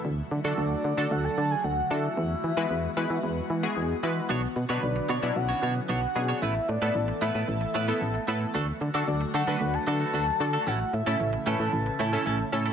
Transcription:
0.05 fm bass D2, analog synth pad D3 F#3 A3 F#4
0.31 fm bass D3
0.44 fm bass D3, analog polysynth D4 F#4 A4
0.58 fm bass D2, soft synth lead D5
0.84 fm bass D3
0.97 fm bass D3, analog polysynth D4 F#4 A4
1.11 fm bass D2, soft synth lead F#5
1.24 soft synth lead A5
1.38 fm bass D3, soft synth lead A5
1.51 soft synth lead G#5
1.64 fm bass D2, soft synth lead F#5
1.90 fm bass D3, analog polysynth D4 F#4 A4, soft synth lead E5
2.17 fm bass E2, analog synth pad E3 G#3 B3
2.44 fm bass E3
2.57 fm bass E3, analog polysynth G#3 B3 E4 F#4 B4
2.70 fm bass E2
2.97 fm bass E3, analog polysynth G#3 B3 E4 F#4 B4
3.10 fm bass E3
3.23 fm bass E2
3.50 fm bass E3
3.63 analog polysynth G#3 B3 E4 F#4 G#4
3.77 fm bass E2
4.03 fm bass E3, analog polysynth G#3 B3 E4 F#4 B4
4.29 fm bass B1, analog synth pad D3, clean electric guitar B3 D4 F#4 C#5
4.43 muted clean electric guitar stroke
4.56 fm bass B2, muted clean electric guitar stroke
4.69 fm bass B2, analog polysynth F#3 B3 D4 B4, clean electric guitar B3 D4 F#4 C#5
4.82 fm bass B1, soft synth lead D5, muted clean electric guitar stroke
4.96 muted clean electric guitar stroke
5.09 fm bass B2, clean electric guitar B3 D4 F#4 C#5
5.22 fm bass B2, analog polysynth F#3 B3 C#4 D4 E4, clean electric guitar B3 D4 F#4 C#5
5.35 fm bass B1, soft synth lead F#5, muted clean electric guitar stroke
5.49 clean electric guitar B3 D4 F#4 C#5
5.62 fm bass B2, clean electric guitar B3 D4 F#4 C#5, soft synth lead F#5
5.75 muted clean electric guitar stroke
5.88 fm bass B1, clean electric guitar B3 D4 F#4 C#5, soft synth lead F#5
6.02 muted clean electric guitar stroke
6.15 fm bass B2, analog polysynth F#3 B3 C#4 D4 G#4, muted clean electric guitar stroke
6.28 clean electric guitar B3 D4 F#4 C#5
6.42 fm bass A1, analog synth pad E3 A3 A4, clean electric guitar A3 B3 E4 B4, soft synth lead E5
6.55 muted clean electric guitar stroke
6.68 fm bass A2, soft synth lead D5, muted clean electric guitar stroke
6.82 fm bass A2, clean electric guitar A3 B3 E4 B4, analog polysynth B3 E4 A4
6.95 fm bass A1, muted clean electric guitar stroke
7.08 muted clean electric guitar stroke
7.21 fm bass A2, clean electric guitar A3 B3 E4 B4, analog polysynth B3 E4 A4, soft synth lead E5
7.34 fm bass A2, clean electric guitar A3 B3 E4 B4
7.48 fm bass A1, muted clean electric guitar stroke
7.61 muted clean electric guitar stroke
7.74 fm bass A2, clean electric guitar A3 B3 E4 B4
7.88 clean electric guitar A3 B3 E4 B4, analog polysynth B3 E4 A4
8.01 fm bass A1
8.14 muted clean electric guitar stroke
8.27 fm bass A2, clean electric guitar A3 B3 E4 B4, analog polysynth B3 E4 A4
8.41 muted clean electric guitar stroke
8.54 fm bass D2, analog synth pad D3 F#3 F#4, clean electric guitar A3 D4 F#4 A4
8.67 muted clean electric guitar stroke
8.81 fm bass D3, muted clean electric guitar stroke
8.94 fm bass D3, clean electric guitar A3 D4 F#4 A4, analog polysynth D4 F#4 A4
9.07 fm bass D2, soft synth lead D5, muted clean electric guitar stroke
9.21 muted clean electric guitar stroke
9.34 fm bass D3, clean electric guitar A3 D4 F#4 A4, soft synth lead F#5
9.47 fm bass D3, clean electric guitar A3 D4 F#4 A4, analog polysynth D4 F#4 B4
9.61 fm bass D2
9.74 soft synth lead A5, muted clean electric guitar stroke
9.87 fm bass D3, clean electric guitar A3 D4 F#4 A4, soft synth lead A5
10.00 clean electric guitar A3 D4 F#4 A4
10.13 fm bass D2, clean electric guitar A3 D4 F#4 A4
10.27 muted clean electric guitar stroke
10.40 fm bass D3, analog polysynth D4 F#4 A4, muted clean electric guitar stroke
10.53 clean electric guitar A3 D4 F#4 A4
10.66 fm bass A1, analog synth pad C#3 E3 E4, clean electric guitar A3 C#4 E4 A4, soft synth lead F#5
10.80 muted clean electric guitar stroke
10.93 fm bass A2, soft synth lead E5, muted clean electric guitar stroke
11.06 fm bass A2, clean electric guitar A3 C#4 E4 A4, analog polysynth C#4 E4 A4
11.20 fm bass A1, muted clean electric guitar stroke
11.33 muted clean electric guitar stroke
11.46 fm bass A2, clean electric guitar A3 C#4 E4 A4, analog polysynth C#4 E4 B4, soft synth lead A5
11.59 fm bass A2, clean electric guitar A3 C#4 E4 A4
11.73 fm bass A1, muted clean electric guitar stroke
11.86 muted clean electric guitar stroke
11.99 fm bass A2, clean electric guitar A3 C#4 E4 A4
12.13 clean electric guitar A3 C#4 E4 A4, analog polysynth C#4 E4 A4
12.26 fm bass A1, clean electric guitar A3 C#4 E4 A4
12.39 muted clean electric guitar stroke
12.52 fm bass A2, analog polysynth C#4 E4 A4, muted clean electric guitar stroke
12.66 clean electric guitar A3 C#4 E4 A4

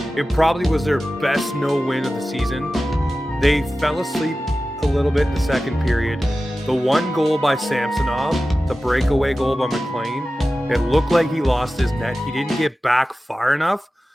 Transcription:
Already playing: french horn section A#2 C3 F3 G3 F4, reed electric piano C3 C4 A#4 D5 E5, clean electric guitar A#3 G4, string section C4 G5 A#5
0.13 clean electric guitar A3 F4
0.30 kick, closed hi-hat
0.62 fingered electric bass G1, french horn section D3 F3 F4, reed electric piano G3 D4 A4 A#4 F5, string section D4 A#4 F5, kick, closed hi-hat
1.00 flute D6, closed hi-hat
1.20 flute D6
1.35 flute C6, snare, closed hi-hat
1.69 closed hi-hat
1.88 flute A#5
2.02 reed electric piano G3 D4 A4 A#4 E5, closed hi-hat
2.12 reed electric piano F5
2.39 flute D6, kick, closed hi-hat
2.59 flute D6
2.73 fingered electric bass C#2, reed electric piano C#3 C#4 D#4 B4 F5, french horn section D#3 G#3 B3 C#4, string section D#4 B4 G5, flute B5, snare, closed hi-hat
2.93 fingered electric bass D#2, kick
3.09 closed hi-hat
3.28 fingered electric bass A#1, flute A#5
3.42 fingered electric bass C2, reed electric piano C3 C4 D4 A#4 E5, french horn section F3 G3 A#3 C4 G4, string section C4 A#4 F5, kick, closed hi-hat
3.52 reed electric piano F5
3.78 flute A#5, closed hi-hat
3.95 flute A#5
4.12 flute A5, snare, closed hi-hat
4.47 kick, closed hi-hat
4.81 fingered electric bass D#2, french horn section D#3 C#4 G4, reed electric piano D#3 A#3 C#4, string section A#3 G4 D#5, flute G5, kick, closed hi-hat
4.85 reed electric piano G4 F5
5.17 clean electric guitar C#4 A#4, kick, closed hi-hat
5.36 kick, snare
5.52 clean electric guitar F4 C#5, snare, closed hi-hat
5.71 fingered electric bass D#2, clean electric guitar C#4 A#4
5.87 fingered electric bass F1, kick, closed hi-hat
6.06 fingered electric bass G1
6.21 fingered electric bass G#1, reed electric piano G#3 D#4 G#4 B4 F#5, string section D#4 B4 F#5, kick, crash
6.57 closed hi-hat
6.92 flute B5, snare, closed hi-hat
7.26 flute B5, closed hi-hat
7.58 reed electric piano G#3, flute A5
7.62 reed electric piano D#4 A#4 B4 F#5, flute A#5, closed hi-hat
7.97 kick, closed hi-hat
8.17 snare
8.30 fingered electric bass D2, reed electric piano D3 D4 C5 E5 F5, string section A3 C4 E5, snare, closed hi-hat
8.39 reed electric piano F#5
8.50 fingered electric bass E2, kick
8.67 open hi-hat
8.86 fingered electric bass B1, snare
9.00 fingered electric bass C#2, reed electric piano C#3 C#4 B4 D#5 F5, string section C#4 B4 G#5, kick, closed hi-hat
9.09 reed electric piano F#5
9.37 flute C#6, closed hi-hat
9.57 flute C#6
9.71 flute B5, snare, closed hi-hat
10.05 closed hi-hat
10.25 flute A#5
10.38 reed electric piano C#3 C#4 B4 D#5 F#5, flute G#5, kick, closed hi-hat
10.75 clean electric guitar D#4 B4, flute B5, kick, closed hi-hat
10.94 kick, snare
11.10 clean electric guitar F4 C#5, snare, closed hi-hat
11.29 clean electric guitar D#4 B4
11.45 kick, open hi-hat
11.65 snare
11.78 fingered electric bass G#1, reed electric piano G#3 D#4 G#4 B4 F#5, string section G#4 F#5 B5, kick, closed hi-hat
11.83 flute A#5
12.15 flute B5, closed hi-hat
12.37 flute G#5
12.49 snare, closed hi-hat

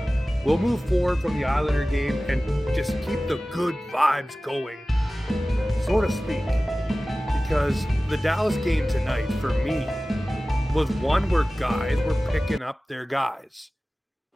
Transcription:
Already playing: upright piano E5
0.07 fingered electric bass C2, clean electric guitar C5, kick, closed hi-hat
0.27 clean electric guitar D5, kick, closed hi-hat
0.48 fingered electric bass G1, clean electric guitar B4, snare, closed hi-hat
0.68 fingered electric bass C2, clean electric guitar C5, closed hi-hat
0.88 fingered electric bass C3, kick, closed hi-hat
1.08 fingered electric bass C2, clean electric guitar C5, kick, closed hi-hat
1.28 fingered electric bass D2, clean electric guitar A4, snare, closed hi-hat
1.48 fingered electric bass C2, clean electric guitar G4, kick, closed hi-hat
1.69 fingered electric bass D2, clean electric guitar G4, upright piano D5, kick, closed hi-hat
1.88 clean electric guitar A4, kick, closed hi-hat
2.08 fingered electric bass A1, clean electric guitar G4, upright piano C5, snare, closed hi-hat
2.28 fingered electric bass D2, clean electric guitar A4, kick, closed hi-hat
2.47 fingered electric bass D3, upright piano A4, kick, closed hi-hat
2.67 fingered electric bass A2, clean electric guitar A4, upright piano C5, kick, closed hi-hat
2.88 fingered electric bass D2, clean electric guitar G4, snare, closed hi-hat
3.07 fingered electric bass F1, clean electric guitar A4, upright piano B4, closed hi-hat
3.28 clean electric guitar B4
3.48 clean electric guitar B4
3.69 clean electric guitar A4
3.89 clean electric guitar G4
4.29 clean electric guitar F4
4.49 clean electric guitar G4
4.69 clean electric guitar F4
4.89 fingered electric bass A1, clean electric guitar A4, kick, crash
5.09 clean electric guitar G4, closed hi-hat
5.28 fingered electric bass E2, clean electric guitar A4, upright piano B4, snare, closed hi-hat
5.49 fingered electric bass A2, clean electric guitar B4, kick, closed hi-hat
5.58 upright piano C5
5.69 fingered electric bass A2, clean electric guitar A4, kick, closed hi-hat
5.87 fingered electric bass E2, clean electric guitar B4, upright piano D5, kick, closed hi-hat
6.09 fingered electric bass A1, snare, closed hi-hat
6.27 fingered electric bass G1, clean electric guitar A4, upright piano C5, closed hi-hat
6.47 fingered electric bass A1, clean electric guitar G4, upright piano E5, kick, closed hi-hat
6.68 clean electric guitar F4, upright piano E5, closed hi-hat
6.89 fingered electric bass C2, clean electric guitar G4, snare, closed hi-hat
7.07 fingered electric bass C2, clean electric guitar A4, upright piano G5, closed hi-hat
7.28 clean electric guitar G4, upright piano A5, kick, closed hi-hat
7.50 fingered electric bass F2, clean electric guitar A4, kick, closed hi-hat
7.69 fingered electric bass F1, snare, closed hi-hat
7.89 fingered electric bass G1, clean electric guitar G4, kick, closed hi-hat
8.09 clean electric guitar A4, closed hi-hat
8.29 clean electric guitar G4, closed hi-hat
8.48 fingered electric bass D2, clean electric guitar A4, upright piano B4, snare, closed hi-hat
8.69 fingered electric bass G1, clean electric guitar B4, kick, closed hi-hat
8.79 upright piano C5
8.89 fingered electric bass G2, clean electric guitar A4, kick, closed hi-hat
9.09 fingered electric bass C2, clean electric guitar B4, upright piano D5, kick, closed hi-hat
9.29 fingered electric bass G1, snare, closed hi-hat
9.49 fingered electric bass C2, clean electric guitar A4, upright piano C5, kick, closed hi-hat
9.69 fingered electric bass C2, clean electric guitar G4, upright piano E5, closed hi-hat
9.88 clean electric guitar F4, upright piano E5, closed hi-hat
10.09 fingered electric bass G1, clean electric guitar G4, snare, closed hi-hat
10.28 fingered electric bass C2, clean electric guitar A4, upright piano G5, closed hi-hat
10.48 fingered electric bass C3, clean electric guitar G4, upright piano A5, kick, closed hi-hat
10.70 fingered electric bass C2, clean electric guitar A4, kick, closed hi-hat
10.89 fingered electric bass D2, snare, closed hi-hat
11.09 fingered electric bass G1, clean electric guitar G4, kick, open hi-hat
11.30 fingered electric bass A1, clean electric guitar A4, kick, closed hi-hat
11.49 clean electric guitar G4, closed hi-hat
11.69 fingered electric bass E2, clean electric guitar A4, upright piano B4, snare, closed hi-hat
11.89 fingered electric bass A2, clean electric guitar B4, kick, closed hi-hat
11.98 upright piano C5
12.10 fingered electric bass A2, clean electric guitar A4, kick, closed hi-hat
12.29 fingered electric bass E2, clean electric guitar B4, upright piano D5, kick, closed hi-hat
12.49 fingered electric bass A1, snare, closed hi-hat

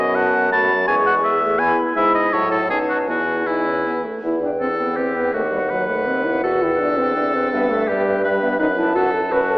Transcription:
Already playing: bassoon F#2, french horn B3, clarinet F#4, oboe D#5, flute G#5
0.15 oboe F#5, flute A5
0.51 french horn A3, clarinet F#4, oboe A5, flute B5
0.70 french horn F#3
0.87 bassoon E2, french horn G#3, clarinet G#4, oboe G#5, flute C#6
1.06 oboe F#5
1.24 french horn G#3, clarinet G#4, oboe E5
1.41 french horn A3
1.59 french horn B3, clarinet E4, oboe G#5, flute B5
1.96 bassoon G#2, french horn G#3, clarinet E4, oboe E5, flute B5
2.15 oboe D#5
2.33 bassoon A2, french horn F#3, clarinet E4, oboe C#5, flute A5
2.51 oboe A4
2.70 bassoon B2, french horn C#4, clarinet D#4, oboe G#4, flute A5
2.89 oboe F#4
3.08 bassoon E2, french horn B3, clarinet E4, oboe F#4, flute G#5
3.46 french horn D#4, clarinet E4, oboe E4, flute G#5
3.66 french horn C#4
3.85 french horn B3
4.04 french horn A3
4.23 bassoon E2, french horn E4
4.42 french horn D4, clarinet B4, flute G5
4.60 bassoon E2, french horn C4, oboe A4
4.78 french horn B3, clarinet B4, flute G5
4.97 bassoon E2, french horn C4, oboe G4
5.15 french horn B3, clarinet B4, flute G5
5.33 bassoon D#2, french horn A3, oboe F#4, clarinet B4, flute F#5
5.51 french horn G3, clarinet B4, flute F#5
5.70 bassoon D#2, french horn F#3, oboe B4
5.88 french horn A3, clarinet B4, flute F#5
6.07 bassoon D#2, french horn C4
6.25 french horn E4, clarinet B4, flute F#5
6.44 bassoon E2, french horn F#4, oboe A4
6.62 french horn E4, clarinet B4, flute G5
6.79 bassoon E2, french horn D4
6.98 french horn C4, clarinet B4, flute G5
7.16 bassoon E2, french horn D4
7.34 french horn C4, clarinet B4, flute G5
7.52 bassoon G2, french horn B3, clarinet B4, flute E5
7.70 french horn A3, clarinet B4, flute E5
7.88 bassoon G2, french horn G3, oboe G4
8.06 clarinet B4, flute E5
8.24 bassoon G2, oboe B4
8.41 french horn B3, clarinet B4, flute E5
8.59 bassoon F#2, french horn D#4, oboe B4
8.77 french horn E4, clarinet B4, flute A5
8.95 bassoon F#2, french horn F#4, oboe A4
9.13 french horn A4, clarinet B4, flute A5
9.32 bassoon F#2, oboe F#4, french horn B4
9.50 french horn A4, clarinet B4, flute A5

